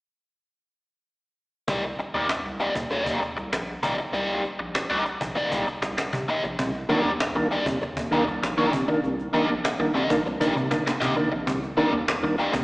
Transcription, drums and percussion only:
1.68 cajon bass
1.83 cajon slap
1.99 cajon slap
2.29 cajon slap
2.60 cajon slap
2.75 cajon bass
2.91 cajon slap
3.06 cajon bass
3.22 cajon slap
3.37 cajon slap
3.53 cajon slap
3.83 cajon bass
3.98 cajon slap
4.13 cajon slap
4.29 cajon slap
4.44 cajon slap
4.75 cajon slap
5.05 cajon slap
5.21 cajon bass
5.36 cajon slap
5.52 cajon bass
5.67 cajon slap
5.82 cajon bass, cajon slap
5.98 cajon slap
6.13 cajon bass
6.28 cajon slap
6.44 cajon slap
6.59 cajon bass
6.74 cajon slap
6.89 cajon slap
7.20 cajon slap
7.51 cajon slap
7.66 cajon bass
7.81 cajon slap
7.97 cajon bass
8.12 cajon slap
8.28 cajon slap
8.43 cajon slap
8.73 cajon bass
9.04 cajon slap
9.19 cajon slap
9.34 cajon slap
9.65 cajon slap
9.95 cajon slap
10.10 cajon bass
10.26 cajon slap
10.41 cajon bass
10.57 cajon slap
10.71 cajon bass, cajon slap
10.87 cajon slap
11.02 cajon bass
11.47 cajon bass
11.63 cajon slap
11.78 cajon slap
12.08 cajon slap
12.38 cajon slap
12.53 cajon bass

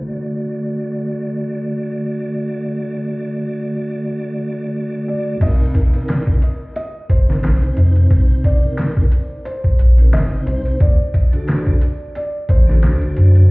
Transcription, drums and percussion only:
5.41 kick, closed hi-hat, crash
5.75 kick, closed hi-hat
5.94 closed hi-hat
6.08 snare, closed hi-hat, darbuka tek
6.27 kick
6.42 closed hi-hat
6.76 closed hi-hat
7.10 kick, closed hi-hat
7.30 snare
7.43 snare, closed hi-hat, darbuka tek
7.62 closed hi-hat
7.77 closed hi-hat
7.96 closed hi-hat
8.11 kick, closed hi-hat
8.44 kick, closed hi-hat
8.77 snare, closed hi-hat, darbuka tek
8.97 kick
9.12 closed hi-hat
9.45 closed hi-hat
9.64 kick
9.79 closed hi-hat
9.98 closed hi-hat
10.13 snare, closed hi-hat, darbuka tek
10.47 closed hi-hat
10.66 closed hi-hat
10.80 kick, closed hi-hat
11.14 kick, closed hi-hat
11.33 closed hi-hat
11.48 snare, closed hi-hat, darbuka tek
11.66 kick
11.81 closed hi-hat
12.15 closed hi-hat
12.49 kick, closed hi-hat
12.69 snare
12.83 snare, closed hi-hat, darbuka tek
13.02 closed hi-hat
13.17 closed hi-hat
13.35 closed hi-hat

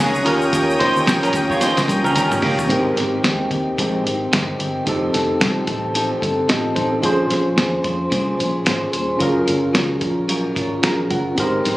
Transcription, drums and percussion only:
0.00 shaker
0.15 shaker
0.26 closed hi-hat
0.42 shaker
0.53 kick, closed hi-hat, shaker
0.70 shaker
0.80 kick, snare, closed hi-hat
0.96 shaker
1.07 snare, closed hi-hat, shaker
1.23 closed hi-hat, shaker
1.33 kick, closed hi-hat, shaker
1.50 kick, shaker
1.61 snare, closed hi-hat, shaker
1.77 snare, closed hi-hat, shaker
1.88 closed hi-hat, high tom, shaker
2.04 high tom, shaker
2.16 closed hi-hat, mid tom, shaker
2.32 mid tom, shaker
2.42 floor tom, open hi-hat
2.59 floor tom, shaker
2.70 kick, closed hi-hat
2.97 snare, closed hi-hat
3.24 snare, closed hi-hat
3.51 kick, closed hi-hat
3.78 kick, closed hi-hat
4.07 closed hi-hat
4.33 snare, closed hi-hat
4.60 closed hi-hat
4.87 kick, closed hi-hat
5.14 snare, closed hi-hat
5.41 snare, closed hi-hat
5.67 kick, closed hi-hat
5.95 closed hi-hat
6.22 kick, closed hi-hat
6.49 snare, closed hi-hat
6.76 kick, closed hi-hat
7.03 kick, closed hi-hat
7.30 snare, closed hi-hat
7.58 snare, closed hi-hat
7.84 kick, closed hi-hat
8.12 kick, closed hi-hat
8.40 closed hi-hat
8.66 snare, closed hi-hat
8.93 closed hi-hat
9.20 kick, closed hi-hat
9.48 closed hi-hat
9.75 snare, closed hi-hat
10.01 kick, closed hi-hat
10.29 closed hi-hat
10.56 kick, closed hi-hat
10.83 snare, closed hi-hat
11.10 kick, closed hi-hat
11.38 kick, closed hi-hat
11.65 snare, closed hi-hat

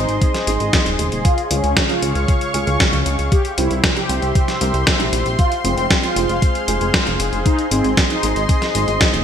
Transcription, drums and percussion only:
0.09 closed hi-hat
0.21 kick, closed hi-hat
0.34 snare, closed hi-hat
0.47 closed hi-hat
0.60 closed hi-hat
0.73 kick, snare, closed hi-hat
0.86 closed hi-hat
0.99 closed hi-hat
1.12 closed hi-hat
1.25 kick, closed hi-hat
1.38 closed hi-hat
1.51 closed hi-hat
1.64 closed hi-hat
1.77 kick, snare, closed hi-hat
1.90 closed hi-hat
2.02 closed hi-hat
2.15 closed hi-hat
2.28 kick, closed hi-hat
2.41 closed hi-hat
2.54 closed hi-hat
2.67 closed hi-hat
2.80 kick, snare, closed hi-hat
2.93 closed hi-hat
3.06 closed hi-hat
3.19 closed hi-hat
3.32 kick, closed hi-hat
3.45 closed hi-hat
3.58 closed hi-hat
3.71 closed hi-hat
3.84 kick, snare, closed hi-hat
3.97 closed hi-hat
4.09 closed hi-hat
4.22 closed hi-hat
4.35 kick, closed hi-hat
4.48 snare, closed hi-hat
4.61 closed hi-hat
4.74 closed hi-hat
4.87 kick, snare, closed hi-hat
5.00 closed hi-hat
5.13 closed hi-hat
5.26 closed hi-hat
5.39 kick, closed hi-hat
5.52 closed hi-hat
5.65 closed hi-hat
5.78 closed hi-hat
5.91 kick, snare, closed hi-hat
6.03 closed hi-hat
6.16 closed hi-hat
6.29 closed hi-hat
6.42 kick, closed hi-hat
6.55 closed hi-hat
6.68 closed hi-hat
6.81 closed hi-hat
6.94 kick, snare, closed hi-hat
7.07 closed hi-hat
7.20 closed hi-hat
7.33 closed hi-hat
7.46 kick, closed hi-hat
7.59 closed hi-hat
7.71 closed hi-hat
7.84 closed hi-hat
7.97 kick, snare, closed hi-hat
8.10 closed hi-hat
8.23 closed hi-hat
8.36 closed hi-hat
8.49 kick, closed hi-hat
8.62 snare, closed hi-hat
8.75 closed hi-hat
8.88 closed hi-hat
9.01 kick, snare, closed hi-hat
9.14 closed hi-hat

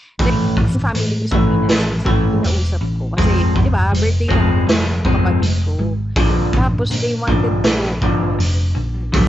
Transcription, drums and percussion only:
0.19 kick, open hi-hat
0.57 kick
0.95 open hi-hat
1.32 kick
1.69 snare, open hi-hat
2.06 kick
2.44 open hi-hat
3.18 kick, open hi-hat
3.56 kick
3.94 open hi-hat
4.31 kick
4.69 snare, open hi-hat
5.05 kick
5.43 open hi-hat
6.16 kick, open hi-hat
6.53 kick
6.91 open hi-hat
7.28 kick
7.64 snare, open hi-hat
8.02 kick
8.40 open hi-hat
9.14 kick, open hi-hat

